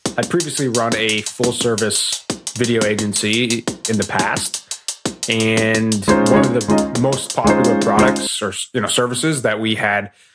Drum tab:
HH |x-x-x-x-x-x-xxx-|x-x-x-x-x-x-xxx-|x-x-x-x-x-x-xxx-|x-xxx-x-x-x-xxx-|
BD |o-o-------o-----|o-o-------o-----|o-o-------o-----|o-o-------o-----|

HH |x-x-x-x-x-x-xxx-|x-x-x-x-x-x-xxx-|
BD |o-o-------o-----|o-o-------o-----|